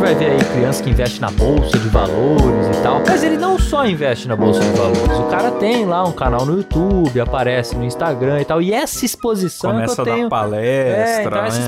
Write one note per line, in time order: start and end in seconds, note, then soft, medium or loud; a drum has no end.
0.00 0.88 E2 loud
0.00 2.33 G#3 medium
0.00 2.34 B3 medium
0.00 2.35 D#4 medium
0.00 2.36 F#4 medium
0.00 2.36 A#4 medium
0.06 closed hi-hat medium
0.38 finger snap medium
0.38 snare loud
0.38 closed hi-hat medium
0.72 closed hi-hat medium
0.92 kick medium
1.06 closed hi-hat medium
1.26 snare soft
1.38 1.68 D#2 medium
1.38 kick medium
1.38 closed hi-hat medium
1.57 kick medium
1.72 finger snap medium
1.72 snare loud
1.72 closed hi-hat medium
1.93 2.05 E2 loud
1.93 kick medium
2.05 2.36 D#2 medium
2.05 closed hi-hat soft
2.36 3.54 E2 loud
2.36 4.33 G#3 medium
2.36 4.34 B3 medium
2.36 4.35 D#4 medium
2.36 kick loud
2.36 closed hi-hat medium
2.41 4.36 F#4 medium
2.41 2.48 A4 medium
2.49 4.40 A#4 medium
2.73 closed hi-hat medium
3.05 finger snap medium
3.05 snare medium
3.05 closed hi-hat medium
3.39 open hi-hat soft
3.59 kick medium
4.38 4.57 F#2 medium
4.38 5.05 G#3 medium
4.38 5.03 C#4 medium
4.38 5.06 E4 medium
4.38 5.06 F#4 medium
4.38 5.07 A#4 medium
4.59 4.71 G#2 medium
4.59 snare medium
4.73 5.02 A#2 medium
4.73 snare medium
4.93 snare medium
5.03 5.65 B2 medium
5.03 7.68 C#4 medium
5.03 7.68 D#4 medium
5.03 7.67 B4 medium
5.03 kick loud
5.03 closed hi-hat medium
5.08 7.69 F#4 medium
5.08 7.70 A#4 medium
5.39 closed hi-hat medium
5.72 cross-stick medium
5.72 closed hi-hat medium
6.05 6.14 A#2 soft
6.05 closed hi-hat medium
6.25 6.38 A#2 medium
6.25 kick medium
6.39 closed hi-hat medium
6.59 cross-stick soft
6.71 7.01 B2 medium
6.71 kick medium
6.71 closed hi-hat medium
6.91 kick medium
7.05 cross-stick loud
7.05 closed hi-hat medium
7.26 7.38 B2 medium
7.26 kick medium
7.38 7.69 A#2 medium
7.38 closed hi-hat soft
7.70 8.88 B2 loud
7.70 10.34 C#4 medium
7.70 10.35 D#4 medium
7.70 10.34 B4 medium
7.70 kick loud
7.70 closed hi-hat medium
7.75 10.36 F#4 medium
7.75 10.37 A#4 medium
8.06 closed hi-hat medium
8.38 cross-stick medium
8.38 closed hi-hat medium
8.72 closed hi-hat medium
8.92 kick medium
9.06 closed hi-hat medium
9.39 closed hi-hat medium
9.72 cross-stick medium
9.72 closed hi-hat medium
9.92 10.04 A#2 medium
10.05 10.36 A#2 medium
10.05 closed hi-hat soft
10.25 kick medium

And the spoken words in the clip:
vai ver aí criança que investe na bolsa de valores e tal, mas ele não só investe na bolsa de valores. O cara tem lá um canal no YouTube, aparece no Instagram e tal, e essa exposição Começa que a eu tenho dar palestra, é, então essa né?